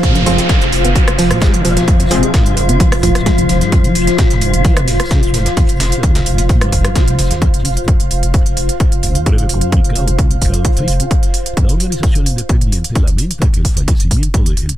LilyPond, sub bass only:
\new Staff \with { instrumentName = "Sub bass" } { \clef bass \time 4/4 \tempo 4 = 130 r16 f,,16 f,,16 r8 f,,16 f,,16 f,,16 r16 f,,16 f,,16 r8 f,,16 f,,16 r16 | r16 f,,16 f,,16 r8 f,,16 f,,16 f,,16 r16 f,,16 f,,16 r8 f,,16 f,,16 r16 | r16 f,,16 f,,16 r8 f,,16 f,,16 f,,16 r16 f,,16 f,,16 r8 f,,16 f,,16 r16 | r16 f,,16 f,,16 r8 f,,16 f,,16 f,,16 r16 f,,16 f,,16 r8 f,,16 f,,16 r16 |
r16 f,,16 f,,16 r8 f,,16 f,,16 f,,16 r16 f,,16 f,,16 r8 f,,16 f,,16 r16 | r16 f,,16 f,,16 r8 f,,16 f,,16 f,,16 r16 f,,16 f,,16 r8 f,,16 f,,16 r16 | r1 | r1 | }